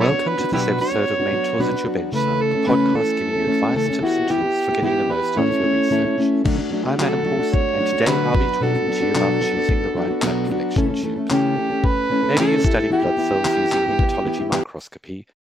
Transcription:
Already playing: B2
0.00 F#3 B3 D4 E4 F#4 A4 C#5
0.11 B3 D4 F#4
0.28 B4
0.38 B3 D4 F#4
0.52 B2 F#3 B3 D4 E4 F#4 G4 B4
0.79 F#3 B3 D4 F#4 C#5
0.93 B3 D4
1.20 B3 D4 F#4
1.31 F#3 B3 D4 F#4
1.59 B2 F#3 B3 D4 F#4 B4
1.72 B3 D4 F#4
1.85 F#3 B3 D4 F#4
2.12 C#3 E3 A3 C#4 A4 B4
2.42 A4
2.53 A3 C#4 A4
2.67 C#3 E3 A3 C#4 A4 B4
2.94 E3 A3 C#4 A4
3.33 A3 C#4 A4
3.47 E3 A3 C#4 A4
3.75 C#3 E3 A3 C#4 A4
3.88 A3 C#4 A4
4.01 E3 B3 E4 F#4 G4
4.29 E3 B3 E4 G4
4.42 B3 E4 G4
4.69 B3 E4 G4
4.82 E3 B3 E4 G4
5.09 E3 B3 E4 G4 B4
5.37 A2 E3 A3 C#4 E4 A4 C#5
5.50 A3 C#4 E4 A4
5.63 A3 C#4 E4 A4
5.90 A2 E3 A3 C#4 E4 A4
6.04 A3 C#4 E4 A4
6.18 A3 C#4 E4 A4
6.44 D3 F#3 A3 D4 F#4, kick, crash
6.57 A3 D4 F#4
6.71 F#3 A3 D4 F#4
6.84 A3 D4 F#4
6.97 D3 F#3 A3 D4 F#4 A4, clap
7.23 F#3 A3 D4 F#4
7.38 A3 D4 F#4
7.54 C#5, kick
7.78 F#3 A3 D4 F#4
7.93 A3 D4 F#4
8.06 D3 F#3 A3 D4 F#4 B4, clap
8.33 F#3 B3 D4 F#4, kick
8.61 B2 F#3 B3 D4 F#4 A4
8.73 B3 D4 F#4
8.87 F#3 B3 D4 F#4
9.00 B3 D4 F#4
9.14 B2 F#3 B3 D4 F#4, clap
9.41 F#3 B3 D4 F#4
9.55 B3 D4 F#4
9.69 kick
9.95 F#3 B3 D4 F#4
10.08 B3 D4 F#4
10.22 B2 F#3 B3 D4 F#4, clap
10.49 F#3 B3 D4 F#4
10.76 C#3 E3 A3 C#4 A4, kick
10.88 A3 C#4 A4
11.03 E3 A3 C#4 A4
11.16 A3 C#4 A4
11.30 C#3 E3 A3 C#4 G4 A4, clap
11.57 E3 A3 C#4 A4
11.70 A3 C#4 A4
11.84 B4, kick
12.10 E3 A3 C#4 A4
12.23 A3 C#4 A4
12.37 C#3 E3 A3 C#4 A4, clap
12.63 E3 B3 E4 G4, kick
12.90 E3 B3 E4 G4
13.03 B3 E4 G4
13.17 E3 B3 E4 G4
13.32 B3 E4 G4
13.45 E3 B3 E4 G4, clap
13.72 E3 B3 E4 G4, clap
13.86 B3 E4 G4
13.99 kick
14.25 E3 B3 E4 G4
14.39 B3 E4 G4
14.52 E3 B3 E4 G4, clap

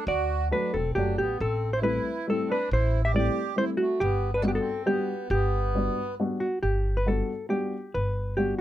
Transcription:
0.07 D2 F#4 D5
0.51 F#3 A3 D4 F#4 B4
0.74 E1 C4 A4
0.95 F#1 F#3 A3 D4 F#4 G4
1.18 A1 B3 G4
1.40 A1 C4 A4
1.73 E4 C5
1.82 G3 A3 C4 E4 B4
1.87 E4
2.27 G3 A3 C4 E4 A4
2.49 D4 B4
2.71 A1 E4 C5
3.05 G4 E5
3.14 G3 A3 C4 E4 G4 D5
3.56 G3 A3 C4 E4 C5
3.61 E4
3.77 A3 F#4
4.00 G1 B3 G4
4.34 D4 B4
4.42 G3 B3 D4 F#4 A4
4.48 B3 G4
4.55 A4
4.60 C4
4.86 G3 B3 D4 F#4 G4
5.30 G1 B3 G4
5.75 G3 B3 D4 F#4
6.20 G3 B3 D4 F#4
6.40 F#4
6.63 G1 G4
6.97 B4
7.06 G3 B3 D4 F#4 A4
7.49 G3 B3 D4 F#4 G4
7.94 G1 B4
8.37 G3 B3 D4 F#4 G4

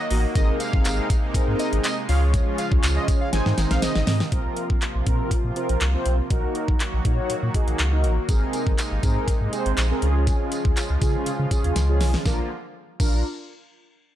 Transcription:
Already playing: D#3 F#3 A#3 F#4 D#5
0.10 A1 A#3 D#4 F#4 A#4, open hi-hat
0.35 G#1 C3 G#3 C4 D#4 G#4 A#4 D#5, kick, closed hi-hat, tambourine
0.60 F5, closed hi-hat, tambourine
0.73 G#1 C4 D#4 G#4 A#4, kick
0.85 G#1, clap, closed hi-hat, tambourine
1.10 kick, closed hi-hat, tambourine
1.34 G#2 C4 D#4 G#4 A#4, kick, closed hi-hat, tambourine
1.48 G#2
1.59 D#5, closed hi-hat, tambourine
1.73 G#1, closed hi-hat
1.84 D#5, clap, closed hi-hat, tambourine
2.09 C#2 C#3 F3 C#4 F4 G#4 C#5 F5, open hi-hat, tambourine
2.34 kick, closed hi-hat, tambourine
2.58 F5, closed hi-hat, tambourine
2.71 C#2 C#4 F4 G#4 C#5, kick
2.83 C#2, clap, closed hi-hat, tambourine
2.96 D#5
3.08 kick, closed hi-hat, tambourine
3.21 F5
3.33 G#1 C3 D#3 C4 D#4 G#4 C5 G#5, snare, closed hi-hat, tambourine
3.46 G#2, snare
3.57 G#1, snare, closed hi-hat, tambourine
3.71 A#1 F5, snare, closed hi-hat
3.82 G#1 D#5, snare, closed hi-hat, tambourine
3.95 G#1, snare
4.07 G#2 C4 D#4 G#4 D#5, snare, open hi-hat, tambourine
4.20 snare
4.32 A#1 C3 F3 A#3 C4 F4 A#4, kick, closed hi-hat
4.57 closed hi-hat
4.70 A#1, kick
4.82 clap, closed hi-hat
4.95 A#1
5.06 A#2 C4 F4 A#4, kick, closed hi-hat
5.31 A#2, kick, closed hi-hat
5.44 A#2
5.56 C4 F4 A#4, closed hi-hat
5.69 A#1, closed hi-hat
5.81 C2, clap, closed hi-hat
5.94 C4 F4 C5
6.06 B1, closed hi-hat
6.30 A#1 D#3 F#3 D#4 F#4 A#4, kick, closed hi-hat
6.55 closed hi-hat
6.68 A#1, kick
6.80 clap, closed hi-hat
6.93 A#1
7.05 A#2 D#4 F#4 C#5, kick, closed hi-hat
7.30 A#2, closed hi-hat
7.43 A#2
7.54 D#4 F#4 G#4, kick, closed hi-hat
7.68 A#1, closed hi-hat
7.79 C#2, clap, closed hi-hat
7.92 D#4 F#4 A#4
8.04 A1, closed hi-hat
8.29 G#1 C3 G#3 C4 D#4 G#4 A#4, kick, closed hi-hat, tambourine
8.53 closed hi-hat, tambourine
8.67 G#1, kick
8.78 clap, closed hi-hat, tambourine
8.91 G#1
9.03 G#2 C4 G#4 A#4, kick, closed hi-hat, tambourine
9.28 G#2, kick, closed hi-hat, tambourine
9.41 G#2
9.53 C4 G#4 C5, closed hi-hat, tambourine
9.66 G#1, closed hi-hat
9.77 A#1, clap, closed hi-hat, tambourine
9.90 C4 G#4 A#4
10.02 C#2 C#3 F3 C#4 F4 G#4, closed hi-hat
10.27 kick, closed hi-hat, tambourine
10.52 closed hi-hat, tambourine
10.65 C#2, kick
10.77 clap, closed hi-hat, tambourine
10.90 C#2
11.01 C#3 C#4 F4 G#4, kick, closed hi-hat, tambourine
11.26 C#3, closed hi-hat, tambourine
11.39 C#3
11.51 C#4 F4 G#4, kick, closed hi-hat, tambourine
11.64 D#2, closed hi-hat
11.76 C#2, snare, closed hi-hat, tambourine
11.89 C#4 F4 G#4
12.01 B1, snare, open hi-hat, tambourine
12.14 snare
12.25 A#1 D3 F3 A#3 D4 F4 A#4, kick, snare, tambourine
13.00 A#1 D4 F4 A#4, kick, crash, tambourine

